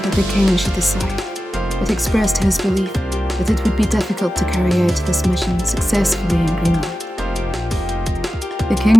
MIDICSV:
0, 0, Header, 1, 8, 480
1, 0, Start_track
1, 0, Key_signature, -2, "minor"
1, 0, Tempo, 352941
1, 169, Time_signature, 4, 2, 24, 8
1, 12187, End_track
2, 0, Start_track
2, 0, Title_t, "Ambient pad"
2, 0, Program_c, 0, 92
2, 0, Note_on_c, 0, 55, 75
2, 0, Note_on_c, 0, 64, 69
2, 148, Note_off_c, 0, 55, 0
2, 149, Note_off_c, 0, 64, 0
2, 169, Note_on_c, 0, 72, 69
2, 169, Note_on_c, 0, 79, 86
2, 170, Note_on_c, 0, 65, 78
2, 170, Note_on_c, 0, 69, 70
2, 2069, Note_off_c, 0, 72, 0
2, 2070, Note_off_c, 0, 69, 0
2, 2090, Note_on_c, 0, 70, 69
2, 2091, Note_on_c, 0, 75, 69
2, 3733, Note_off_c, 0, 79, 0
2, 3752, Note_off_c, 0, 70, 0
2, 3753, Note_off_c, 0, 75, 0
2, 3767, Note_on_c, 0, 72, 73
2, 3767, Note_on_c, 0, 74, 72
2, 3768, Note_on_c, 0, 82, 86
2, 5875, Note_off_c, 0, 65, 0
2, 5906, Note_off_c, 0, 82, 0
2, 5926, Note_on_c, 0, 64, 75
2, 5926, Note_on_c, 0, 79, 85
2, 7807, Note_off_c, 0, 74, 0
2, 7828, Note_off_c, 0, 64, 0
2, 7849, Note_on_c, 0, 65, 75
2, 7850, Note_on_c, 0, 81, 83
2, 9713, Note_off_c, 0, 72, 0
2, 9750, Note_off_c, 0, 81, 0
2, 9769, Note_on_c, 0, 75, 68
2, 9769, Note_on_c, 0, 82, 84
2, 11393, Note_off_c, 0, 79, 0
2, 11432, Note_off_c, 0, 75, 0
2, 11448, Note_on_c, 0, 74, 71
2, 11448, Note_on_c, 0, 84, 86
2, 12187, Note_off_c, 0, 65, 0
2, 12187, Note_off_c, 0, 74, 0
2, 12187, Note_off_c, 0, 82, 0
2, 12187, Note_off_c, 0, 84, 0
2, 12187, End_track
3, 0, Start_track
3, 0, Title_t, "Harp"
3, 0, Program_c, 1, 46
3, 0, Note_on_c, 1, 64, 111
3, 0, Note_on_c, 1, 69, 78
3, 168, Note_on_c, 1, 65, 104
3, 250, Note_off_c, 1, 64, 0
3, 403, Note_off_c, 1, 69, 0
3, 409, Note_on_c, 1, 69, 77
3, 648, Note_on_c, 1, 77, 100
3, 889, Note_on_c, 1, 72, 76
3, 1122, Note_off_c, 1, 77, 0
3, 1128, Note_on_c, 1, 77, 82
3, 1368, Note_on_c, 1, 67, 103
3, 1603, Note_off_c, 1, 65, 0
3, 1608, Note_on_c, 1, 65, 100
3, 1843, Note_off_c, 1, 69, 0
3, 1849, Note_on_c, 1, 69, 77
3, 2081, Note_off_c, 1, 77, 0
3, 2086, Note_on_c, 1, 77, 108
3, 2320, Note_off_c, 1, 72, 0
3, 2326, Note_on_c, 1, 72, 79
3, 2560, Note_off_c, 1, 77, 0
3, 2566, Note_on_c, 1, 77, 77
3, 2800, Note_off_c, 1, 67, 0
3, 2806, Note_on_c, 1, 67, 102
3, 3042, Note_off_c, 1, 65, 0
3, 3048, Note_on_c, 1, 65, 103
3, 3288, Note_on_c, 1, 70, 79
3, 3370, Note_off_c, 1, 69, 0
3, 3522, Note_off_c, 1, 77, 0
3, 3528, Note_on_c, 1, 77, 103
3, 3762, Note_off_c, 1, 72, 0
3, 3767, Note_on_c, 1, 72, 77
3, 4003, Note_off_c, 1, 77, 0
3, 4008, Note_on_c, 1, 77, 87
3, 4242, Note_off_c, 1, 67, 0
3, 4247, Note_on_c, 1, 67, 100
3, 4482, Note_off_c, 1, 65, 0
3, 4487, Note_on_c, 1, 65, 101
3, 4722, Note_off_c, 1, 70, 0
3, 4727, Note_on_c, 1, 70, 80
3, 4963, Note_off_c, 1, 77, 0
3, 4968, Note_on_c, 1, 77, 102
3, 5203, Note_off_c, 1, 72, 0
3, 5208, Note_on_c, 1, 72, 78
3, 5443, Note_off_c, 1, 77, 0
3, 5448, Note_on_c, 1, 77, 80
3, 5683, Note_off_c, 1, 67, 0
3, 5688, Note_on_c, 1, 67, 99
3, 5928, Note_on_c, 1, 64, 109
3, 6010, Note_off_c, 1, 65, 0
3, 6010, Note_off_c, 1, 77, 0
3, 6168, Note_on_c, 1, 69, 77
3, 6250, Note_off_c, 1, 70, 0
3, 6410, Note_on_c, 1, 76, 99
3, 6643, Note_off_c, 1, 72, 0
3, 6648, Note_on_c, 1, 72, 76
3, 6882, Note_off_c, 1, 76, 0
3, 6888, Note_on_c, 1, 76, 80
3, 7123, Note_off_c, 1, 67, 0
3, 7128, Note_on_c, 1, 67, 101
3, 7360, Note_off_c, 1, 64, 0
3, 7365, Note_on_c, 1, 64, 101
3, 7600, Note_off_c, 1, 69, 0
3, 7606, Note_on_c, 1, 69, 78
3, 7847, Note_on_c, 1, 65, 107
3, 7929, Note_off_c, 1, 64, 0
3, 7929, Note_off_c, 1, 76, 0
3, 8081, Note_off_c, 1, 69, 0
3, 8086, Note_on_c, 1, 69, 76
3, 8328, Note_on_c, 1, 77, 103
3, 8562, Note_off_c, 1, 67, 0
3, 8568, Note_on_c, 1, 67, 101
3, 8804, Note_off_c, 1, 77, 0
3, 8809, Note_on_c, 1, 77, 84
3, 9041, Note_off_c, 1, 67, 0
3, 9046, Note_on_c, 1, 67, 102
3, 9283, Note_off_c, 1, 65, 0
3, 9288, Note_on_c, 1, 65, 101
3, 9340, Note_off_c, 1, 72, 0
3, 9522, Note_off_c, 1, 69, 0
3, 9527, Note_on_c, 1, 69, 75
3, 9763, Note_off_c, 1, 77, 0
3, 9768, Note_on_c, 1, 77, 106
3, 10001, Note_off_c, 1, 67, 0
3, 10007, Note_on_c, 1, 67, 99
3, 10243, Note_off_c, 1, 77, 0
3, 10249, Note_on_c, 1, 77, 75
3, 10483, Note_off_c, 1, 67, 0
3, 10489, Note_on_c, 1, 67, 99
3, 10723, Note_off_c, 1, 65, 0
3, 10728, Note_on_c, 1, 65, 99
3, 10968, Note_on_c, 1, 70, 78
3, 11049, Note_off_c, 1, 69, 0
3, 11201, Note_off_c, 1, 77, 0
3, 11206, Note_on_c, 1, 77, 102
3, 11442, Note_off_c, 1, 67, 0
3, 11447, Note_on_c, 1, 67, 105
3, 11682, Note_off_c, 1, 77, 0
3, 11687, Note_on_c, 1, 77, 89
3, 11920, Note_off_c, 1, 67, 0
3, 11926, Note_on_c, 1, 67, 100
3, 12161, Note_off_c, 1, 65, 0
3, 12187, Note_off_c, 1, 67, 0
3, 12187, Note_off_c, 1, 70, 0
3, 12187, Note_off_c, 1, 77, 0
3, 12187, End_track
4, 0, Start_track
4, 0, Title_t, "Grand piano"
4, 0, Program_c, 2, 0
4, 0, Control_c, 2, 64, 127
4, 0, Note_on_c, 2, 57, 87
4, 0, Note_on_c, 2, 62, 77
4, 0, Note_on_c, 2, 64, 79
4, 0, Note_on_c, 2, 67, 78
4, 0, Note_on_c, 2, 72, 93
4, 136, Note_off_c, 2, 57, 0
4, 143, Note_off_c, 2, 62, 0
4, 150, Note_off_c, 2, 64, 0
4, 154, Note_off_c, 2, 67, 0
4, 157, Note_off_c, 2, 72, 0
4, 157, Note_on_c, 2, 57, 84
4, 164, Note_on_c, 2, 62, 76
4, 171, Note_on_c, 2, 65, 77
4, 178, Note_on_c, 2, 67, 76
4, 184, Note_on_c, 2, 72, 93
4, 186, Control_c, 2, 64, 0
4, 401, Control_c, 2, 64, 127
4, 854, Note_off_c, 2, 57, 0
4, 858, Note_off_c, 2, 62, 0
4, 861, Note_off_c, 2, 65, 0
4, 865, Note_off_c, 2, 67, 0
4, 868, Note_off_c, 2, 72, 0
4, 877, Note_on_c, 2, 57, 76
4, 883, Note_on_c, 2, 62, 70
4, 890, Note_on_c, 2, 65, 69
4, 897, Note_on_c, 2, 67, 67
4, 905, Note_on_c, 2, 77, 85
4, 2054, Note_off_c, 2, 57, 0
4, 2057, Note_off_c, 2, 62, 0
4, 2061, Note_off_c, 2, 65, 0
4, 2064, Note_off_c, 2, 67, 0
4, 2068, Note_off_c, 2, 77, 0
4, 2076, Note_on_c, 2, 58, 85
4, 2083, Note_on_c, 2, 63, 74
4, 2090, Note_on_c, 2, 65, 74
4, 2097, Note_on_c, 2, 67, 77
4, 2103, Note_on_c, 2, 72, 92
4, 2107, Control_c, 2, 64, 0
4, 2358, Control_c, 2, 64, 127
4, 2773, Note_off_c, 2, 58, 0
4, 2778, Note_off_c, 2, 63, 0
4, 2781, Note_off_c, 2, 65, 0
4, 2784, Note_off_c, 2, 67, 0
4, 2787, Note_off_c, 2, 72, 0
4, 2794, Note_on_c, 2, 58, 76
4, 2800, Note_on_c, 2, 63, 71
4, 2808, Note_on_c, 2, 65, 71
4, 2814, Note_on_c, 2, 67, 71
4, 2821, Note_on_c, 2, 75, 84
4, 3747, Note_off_c, 2, 58, 0
4, 3750, Note_off_c, 2, 63, 0
4, 3754, Note_off_c, 2, 65, 0
4, 3757, Note_off_c, 2, 67, 0
4, 3761, Note_off_c, 2, 75, 0
4, 3788, Control_c, 2, 64, 0
4, 3996, Note_on_c, 2, 58, 85
4, 4002, Note_on_c, 2, 62, 79
4, 4009, Note_on_c, 2, 65, 79
4, 4016, Note_on_c, 2, 67, 76
4, 4023, Note_on_c, 2, 72, 94
4, 4051, Control_c, 2, 64, 127
4, 4693, Note_off_c, 2, 58, 0
4, 4697, Note_off_c, 2, 62, 0
4, 4700, Note_off_c, 2, 65, 0
4, 4704, Note_off_c, 2, 67, 0
4, 4707, Note_off_c, 2, 72, 0
4, 4714, Note_on_c, 2, 58, 78
4, 4721, Note_on_c, 2, 62, 71
4, 4728, Note_on_c, 2, 65, 70
4, 4735, Note_on_c, 2, 67, 69
4, 4742, Note_on_c, 2, 88, 85
4, 5893, Note_off_c, 2, 58, 0
4, 5896, Note_off_c, 2, 62, 0
4, 5900, Note_off_c, 2, 65, 0
4, 5903, Note_off_c, 2, 67, 0
4, 5907, Note_off_c, 2, 88, 0
4, 5915, Note_on_c, 2, 57, 85
4, 5921, Note_on_c, 2, 62, 76
4, 5929, Note_on_c, 2, 64, 77
4, 5936, Note_on_c, 2, 67, 78
4, 5943, Note_on_c, 2, 72, 94
4, 5949, Control_c, 2, 64, 0
4, 6216, Control_c, 2, 64, 127
4, 6613, Note_off_c, 2, 57, 0
4, 6616, Note_off_c, 2, 62, 0
4, 6620, Note_off_c, 2, 64, 0
4, 6624, Note_off_c, 2, 67, 0
4, 6627, Note_off_c, 2, 72, 0
4, 6633, Note_on_c, 2, 57, 79
4, 6641, Note_on_c, 2, 62, 67
4, 6647, Note_on_c, 2, 64, 70
4, 6654, Note_on_c, 2, 67, 70
4, 6661, Note_on_c, 2, 76, 85
4, 7813, Note_off_c, 2, 57, 0
4, 7816, Note_off_c, 2, 62, 0
4, 7819, Note_off_c, 2, 64, 0
4, 7823, Note_off_c, 2, 67, 0
4, 7826, Note_off_c, 2, 76, 0
4, 7836, Note_on_c, 2, 57, 86
4, 7841, Note_on_c, 2, 62, 76
4, 7849, Note_on_c, 2, 65, 76
4, 7856, Note_on_c, 2, 67, 75
4, 7863, Note_on_c, 2, 72, 92
4, 7867, Control_c, 2, 64, 0
4, 8069, Control_c, 2, 64, 127
4, 8533, Note_off_c, 2, 57, 0
4, 8536, Note_off_c, 2, 62, 0
4, 8540, Note_off_c, 2, 65, 0
4, 8544, Note_off_c, 2, 67, 0
4, 8547, Note_off_c, 2, 72, 0
4, 8554, Note_on_c, 2, 57, 77
4, 8561, Note_on_c, 2, 62, 71
4, 8567, Note_on_c, 2, 65, 69
4, 8574, Note_on_c, 2, 67, 69
4, 8581, Note_on_c, 2, 77, 83
4, 9733, Note_off_c, 2, 57, 0
4, 9736, Note_off_c, 2, 62, 0
4, 9739, Note_off_c, 2, 65, 0
4, 9743, Note_off_c, 2, 67, 0
4, 9746, Note_off_c, 2, 77, 0
4, 9755, Note_on_c, 2, 58, 84
4, 9762, Note_on_c, 2, 63, 78
4, 9769, Note_on_c, 2, 65, 77
4, 9776, Note_on_c, 2, 67, 79
4, 9783, Note_on_c, 2, 72, 92
4, 9785, Control_c, 2, 64, 0
4, 9986, Control_c, 2, 64, 127
4, 10454, Note_off_c, 2, 58, 0
4, 10457, Note_off_c, 2, 63, 0
4, 10460, Note_off_c, 2, 65, 0
4, 10464, Note_off_c, 2, 67, 0
4, 10467, Note_off_c, 2, 72, 0
4, 10476, Note_on_c, 2, 58, 76
4, 10483, Note_on_c, 2, 63, 70
4, 10490, Note_on_c, 2, 65, 70
4, 10497, Note_on_c, 2, 67, 71
4, 10503, Note_on_c, 2, 75, 84
4, 11428, Note_off_c, 2, 58, 0
4, 11431, Note_off_c, 2, 63, 0
4, 11435, Note_off_c, 2, 65, 0
4, 11438, Note_off_c, 2, 67, 0
4, 11442, Note_off_c, 2, 75, 0
4, 11467, Control_c, 2, 64, 0
4, 11676, Note_on_c, 2, 58, 85
4, 11683, Note_on_c, 2, 62, 76
4, 11690, Note_on_c, 2, 65, 79
4, 11697, Note_on_c, 2, 67, 78
4, 11703, Note_on_c, 2, 72, 93
4, 11714, Control_c, 2, 64, 127
4, 12187, Note_off_c, 2, 58, 0
4, 12187, Note_off_c, 2, 62, 0
4, 12187, Note_off_c, 2, 65, 0
4, 12187, Note_off_c, 2, 67, 0
4, 12187, Note_off_c, 2, 72, 0
4, 12187, End_track
5, 0, Start_track
5, 0, Title_t, "Detuned saw bass"
5, 0, Program_c, 3, 39
5, 168, Note_on_c, 3, 31, 101
5, 869, Note_off_c, 3, 31, 0
5, 889, Note_on_c, 3, 31, 89
5, 1590, Note_off_c, 3, 31, 0
5, 2087, Note_on_c, 3, 29, 101
5, 2549, Note_off_c, 3, 29, 0
5, 2568, Note_on_c, 3, 34, 87
5, 2808, Note_on_c, 3, 29, 89
5, 2828, Note_off_c, 3, 34, 0
5, 3509, Note_off_c, 3, 29, 0
5, 4008, Note_on_c, 3, 36, 101
5, 4709, Note_off_c, 3, 36, 0
5, 4727, Note_on_c, 3, 36, 89
5, 5429, Note_off_c, 3, 36, 0
5, 5928, Note_on_c, 3, 38, 101
5, 6389, Note_off_c, 3, 38, 0
5, 6409, Note_on_c, 3, 43, 85
5, 6648, Note_on_c, 3, 38, 91
5, 6668, Note_off_c, 3, 43, 0
5, 7349, Note_off_c, 3, 38, 0
5, 7369, Note_on_c, 3, 33, 105
5, 7830, Note_off_c, 3, 33, 0
5, 7847, Note_on_c, 3, 31, 103
5, 8549, Note_off_c, 3, 31, 0
5, 8566, Note_on_c, 3, 31, 87
5, 9268, Note_off_c, 3, 31, 0
5, 9767, Note_on_c, 3, 29, 100
5, 10229, Note_off_c, 3, 29, 0
5, 10247, Note_on_c, 3, 34, 87
5, 10487, Note_on_c, 3, 29, 89
5, 10508, Note_off_c, 3, 34, 0
5, 11189, Note_off_c, 3, 29, 0
5, 11687, Note_on_c, 3, 36, 99
5, 12187, Note_off_c, 3, 36, 0
5, 12187, End_track
6, 0, Start_track
6, 0, Title_t, "Downlifter"
6, 0, Program_c, 4, 103
6, 170, Note_on_c, 4, 60, 75
6, 4009, Note_off_c, 4, 60, 0
6, 12187, End_track
7, 0, Start_track
7, 0, Title_t, "Riser"
7, 0, Program_c, 5, 103
7, 0, Note_on_c, 5, 60, 75
7, 168, Note_off_c, 5, 60, 0
7, 12187, End_track
8, 0, Start_track
8, 0, Title_t, "Drums"
8, 50, Note_on_c, 9, 38, 102
8, 168, Note_on_c, 9, 36, 122
8, 170, Note_on_c, 9, 42, 84
8, 170, Note_on_c, 9, 49, 105
8, 186, Note_off_c, 9, 38, 0
8, 304, Note_off_c, 9, 36, 0
8, 306, Note_off_c, 9, 42, 0
8, 306, Note_off_c, 9, 49, 0
8, 411, Note_on_c, 9, 42, 98
8, 411, Note_on_c, 9, 82, 60
8, 547, Note_off_c, 9, 42, 0
8, 547, Note_off_c, 9, 82, 0
8, 649, Note_on_c, 9, 38, 120
8, 649, Note_on_c, 9, 42, 85
8, 785, Note_off_c, 9, 38, 0
8, 785, Note_off_c, 9, 42, 0
8, 888, Note_on_c, 9, 36, 107
8, 889, Note_on_c, 9, 42, 98
8, 889, Note_on_c, 9, 82, 58
8, 1024, Note_off_c, 9, 36, 0
8, 1025, Note_off_c, 9, 42, 0
8, 1025, Note_off_c, 9, 82, 0
8, 1129, Note_on_c, 9, 42, 80
8, 1265, Note_off_c, 9, 42, 0
8, 1368, Note_on_c, 9, 36, 63
8, 1369, Note_on_c, 9, 42, 99
8, 1369, Note_on_c, 9, 82, 59
8, 1492, Note_off_c, 9, 82, 0
8, 1492, Note_on_c, 9, 37, 51
8, 1492, Note_on_c, 9, 82, 28
8, 1504, Note_off_c, 9, 36, 0
8, 1505, Note_off_c, 9, 42, 0
8, 1609, Note_on_c, 9, 38, 122
8, 1609, Note_on_c, 9, 42, 86
8, 1628, Note_off_c, 9, 37, 0
8, 1628, Note_off_c, 9, 82, 0
8, 1731, Note_on_c, 9, 37, 36
8, 1745, Note_off_c, 9, 38, 0
8, 1745, Note_off_c, 9, 42, 0
8, 1849, Note_on_c, 9, 42, 95
8, 1849, Note_on_c, 9, 82, 60
8, 1867, Note_off_c, 9, 37, 0
8, 1985, Note_off_c, 9, 42, 0
8, 1985, Note_off_c, 9, 82, 0
8, 2089, Note_on_c, 9, 42, 83
8, 2225, Note_off_c, 9, 42, 0
8, 2329, Note_on_c, 9, 42, 94
8, 2329, Note_on_c, 9, 82, 58
8, 2465, Note_off_c, 9, 42, 0
8, 2465, Note_off_c, 9, 82, 0
8, 2569, Note_on_c, 9, 38, 122
8, 2569, Note_on_c, 9, 42, 80
8, 2705, Note_off_c, 9, 38, 0
8, 2705, Note_off_c, 9, 42, 0
8, 2807, Note_on_c, 9, 36, 112
8, 2808, Note_on_c, 9, 37, 35
8, 2808, Note_on_c, 9, 46, 77
8, 2808, Note_on_c, 9, 82, 57
8, 2943, Note_off_c, 9, 36, 0
8, 2944, Note_off_c, 9, 37, 0
8, 2944, Note_off_c, 9, 46, 0
8, 2944, Note_off_c, 9, 82, 0
8, 3048, Note_on_c, 9, 42, 79
8, 3184, Note_off_c, 9, 42, 0
8, 3287, Note_on_c, 9, 36, 116
8, 3288, Note_on_c, 9, 42, 93
8, 3288, Note_on_c, 9, 82, 58
8, 3408, Note_off_c, 9, 82, 0
8, 3408, Note_on_c, 9, 82, 27
8, 3423, Note_off_c, 9, 36, 0
8, 3424, Note_off_c, 9, 42, 0
8, 3525, Note_on_c, 9, 38, 124
8, 3525, Note_on_c, 9, 42, 81
8, 3544, Note_off_c, 9, 82, 0
8, 3649, Note_on_c, 9, 36, 65
8, 3661, Note_off_c, 9, 38, 0
8, 3661, Note_off_c, 9, 42, 0
8, 3766, Note_on_c, 9, 42, 94
8, 3766, Note_on_c, 9, 82, 55
8, 3785, Note_off_c, 9, 36, 0
8, 3889, Note_on_c, 9, 37, 50
8, 3902, Note_off_c, 9, 42, 0
8, 3902, Note_off_c, 9, 82, 0
8, 4005, Note_on_c, 9, 42, 79
8, 4007, Note_on_c, 9, 36, 125
8, 4025, Note_off_c, 9, 37, 0
8, 4141, Note_off_c, 9, 42, 0
8, 4143, Note_off_c, 9, 36, 0
8, 4246, Note_on_c, 9, 42, 91
8, 4246, Note_on_c, 9, 82, 58
8, 4382, Note_off_c, 9, 42, 0
8, 4382, Note_off_c, 9, 82, 0
8, 4486, Note_on_c, 9, 38, 127
8, 4486, Note_on_c, 9, 42, 77
8, 4622, Note_off_c, 9, 38, 0
8, 4622, Note_off_c, 9, 42, 0
8, 4727, Note_on_c, 9, 36, 117
8, 4727, Note_on_c, 9, 42, 91
8, 4727, Note_on_c, 9, 82, 56
8, 4863, Note_off_c, 9, 36, 0
8, 4863, Note_off_c, 9, 42, 0
8, 4863, Note_off_c, 9, 82, 0
8, 4967, Note_on_c, 9, 42, 76
8, 5103, Note_off_c, 9, 42, 0
8, 5207, Note_on_c, 9, 36, 65
8, 5209, Note_on_c, 9, 42, 91
8, 5209, Note_on_c, 9, 82, 58
8, 5333, Note_off_c, 9, 82, 0
8, 5333, Note_on_c, 9, 37, 49
8, 5333, Note_on_c, 9, 82, 26
8, 5343, Note_off_c, 9, 36, 0
8, 5345, Note_off_c, 9, 42, 0
8, 5448, Note_on_c, 9, 38, 127
8, 5448, Note_on_c, 9, 42, 78
8, 5469, Note_off_c, 9, 37, 0
8, 5469, Note_off_c, 9, 82, 0
8, 5569, Note_on_c, 9, 37, 35
8, 5584, Note_off_c, 9, 38, 0
8, 5584, Note_off_c, 9, 42, 0
8, 5688, Note_on_c, 9, 42, 90
8, 5688, Note_on_c, 9, 82, 56
8, 5705, Note_off_c, 9, 37, 0
8, 5824, Note_off_c, 9, 42, 0
8, 5824, Note_off_c, 9, 82, 0
8, 5927, Note_on_c, 9, 42, 78
8, 6063, Note_off_c, 9, 42, 0
8, 6168, Note_on_c, 9, 42, 88
8, 6168, Note_on_c, 9, 82, 56
8, 6304, Note_off_c, 9, 42, 0
8, 6304, Note_off_c, 9, 82, 0
8, 6408, Note_on_c, 9, 38, 127
8, 6408, Note_on_c, 9, 42, 75
8, 6544, Note_off_c, 9, 38, 0
8, 6544, Note_off_c, 9, 42, 0
8, 6647, Note_on_c, 9, 36, 113
8, 6648, Note_on_c, 9, 37, 33
8, 6648, Note_on_c, 9, 46, 81
8, 6648, Note_on_c, 9, 82, 58
8, 6783, Note_off_c, 9, 36, 0
8, 6784, Note_off_c, 9, 37, 0
8, 6784, Note_off_c, 9, 46, 0
8, 6784, Note_off_c, 9, 82, 0
8, 6888, Note_on_c, 9, 42, 74
8, 7024, Note_off_c, 9, 42, 0
8, 7127, Note_on_c, 9, 36, 114
8, 7129, Note_on_c, 9, 42, 87
8, 7129, Note_on_c, 9, 82, 57
8, 7250, Note_off_c, 9, 82, 0
8, 7250, Note_on_c, 9, 82, 27
8, 7263, Note_off_c, 9, 36, 0
8, 7265, Note_off_c, 9, 42, 0
8, 7368, Note_on_c, 9, 38, 123
8, 7368, Note_on_c, 9, 42, 75
8, 7386, Note_off_c, 9, 82, 0
8, 7488, Note_on_c, 9, 36, 64
8, 7504, Note_off_c, 9, 38, 0
8, 7504, Note_off_c, 9, 42, 0
8, 7608, Note_on_c, 9, 42, 86
8, 7608, Note_on_c, 9, 82, 56
8, 7624, Note_off_c, 9, 36, 0
8, 7730, Note_off_c, 9, 82, 0
8, 7730, Note_on_c, 9, 37, 47
8, 7730, Note_on_c, 9, 82, 27
8, 7744, Note_off_c, 9, 42, 0
8, 7846, Note_on_c, 9, 36, 121
8, 7846, Note_on_c, 9, 42, 76
8, 7866, Note_off_c, 9, 37, 0
8, 7866, Note_off_c, 9, 82, 0
8, 7982, Note_off_c, 9, 36, 0
8, 7982, Note_off_c, 9, 42, 0
8, 8087, Note_on_c, 9, 42, 89
8, 8087, Note_on_c, 9, 82, 60
8, 8223, Note_off_c, 9, 42, 0
8, 8223, Note_off_c, 9, 82, 0
8, 8327, Note_on_c, 9, 38, 119
8, 8327, Note_on_c, 9, 42, 76
8, 8463, Note_off_c, 9, 38, 0
8, 8463, Note_off_c, 9, 42, 0
8, 8566, Note_on_c, 9, 36, 108
8, 8569, Note_on_c, 9, 42, 86
8, 8569, Note_on_c, 9, 82, 60
8, 8702, Note_off_c, 9, 36, 0
8, 8705, Note_off_c, 9, 42, 0
8, 8705, Note_off_c, 9, 82, 0
8, 8807, Note_on_c, 9, 42, 76
8, 8943, Note_off_c, 9, 42, 0
8, 9046, Note_on_c, 9, 36, 64
8, 9049, Note_on_c, 9, 42, 91
8, 9049, Note_on_c, 9, 82, 60
8, 9171, Note_off_c, 9, 82, 0
8, 9171, Note_on_c, 9, 37, 45
8, 9171, Note_on_c, 9, 82, 28
8, 9182, Note_off_c, 9, 36, 0
8, 9185, Note_off_c, 9, 42, 0
8, 9288, Note_on_c, 9, 38, 124
8, 9288, Note_on_c, 9, 42, 76
8, 9307, Note_off_c, 9, 37, 0
8, 9307, Note_off_c, 9, 82, 0
8, 9411, Note_on_c, 9, 37, 33
8, 9424, Note_off_c, 9, 38, 0
8, 9424, Note_off_c, 9, 42, 0
8, 9528, Note_on_c, 9, 42, 86
8, 9528, Note_on_c, 9, 82, 59
8, 9547, Note_off_c, 9, 37, 0
8, 9664, Note_off_c, 9, 42, 0
8, 9664, Note_off_c, 9, 82, 0
8, 9768, Note_on_c, 9, 42, 81
8, 9904, Note_off_c, 9, 42, 0
8, 10009, Note_on_c, 9, 42, 91
8, 10009, Note_on_c, 9, 82, 63
8, 10145, Note_off_c, 9, 42, 0
8, 10145, Note_off_c, 9, 82, 0
8, 10250, Note_on_c, 9, 38, 114
8, 10250, Note_on_c, 9, 42, 81
8, 10386, Note_off_c, 9, 38, 0
8, 10386, Note_off_c, 9, 42, 0
8, 10488, Note_on_c, 9, 36, 102
8, 10490, Note_on_c, 9, 37, 32
8, 10490, Note_on_c, 9, 46, 79
8, 10490, Note_on_c, 9, 82, 61
8, 10624, Note_off_c, 9, 36, 0
8, 10626, Note_off_c, 9, 37, 0
8, 10626, Note_off_c, 9, 46, 0
8, 10626, Note_off_c, 9, 82, 0
8, 10729, Note_on_c, 9, 42, 77
8, 10865, Note_off_c, 9, 42, 0
8, 10967, Note_on_c, 9, 36, 106
8, 10967, Note_on_c, 9, 42, 91
8, 10967, Note_on_c, 9, 82, 62
8, 11091, Note_off_c, 9, 82, 0
8, 11091, Note_on_c, 9, 82, 29
8, 11103, Note_off_c, 9, 36, 0
8, 11103, Note_off_c, 9, 42, 0
8, 11207, Note_on_c, 9, 38, 117
8, 11207, Note_on_c, 9, 42, 83
8, 11227, Note_off_c, 9, 82, 0
8, 11329, Note_on_c, 9, 36, 60
8, 11343, Note_off_c, 9, 38, 0
8, 11343, Note_off_c, 9, 42, 0
8, 11449, Note_on_c, 9, 42, 88
8, 11449, Note_on_c, 9, 82, 59
8, 11465, Note_off_c, 9, 36, 0
8, 11572, Note_on_c, 9, 37, 46
8, 11585, Note_off_c, 9, 42, 0
8, 11585, Note_off_c, 9, 82, 0
8, 11687, Note_on_c, 9, 36, 116
8, 11689, Note_on_c, 9, 42, 84
8, 11708, Note_off_c, 9, 37, 0
8, 11823, Note_off_c, 9, 36, 0
8, 11825, Note_off_c, 9, 42, 0
8, 11930, Note_on_c, 9, 42, 100
8, 11930, Note_on_c, 9, 82, 63
8, 12066, Note_off_c, 9, 42, 0
8, 12066, Note_off_c, 9, 82, 0
8, 12187, End_track
0, 0, End_of_file